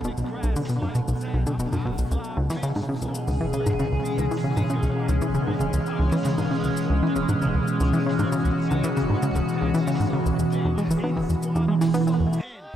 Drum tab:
SH |xx-xxx-xxx-xxx-x|xx-xx--xxx-xxx-x|xx-xxx-xxx-xxx-x|xx-xx--xxx-xxx-x|
CG |---o--o---o--o--|--o--o---o--o---|o--o---o--o---o-|-o---o--o---o--o|

SH |xx-xxx-xxx-xxx-x|xx-xx--xxx-xxx-x|
CG |---o--o---o--o--|--o--o---o--o---|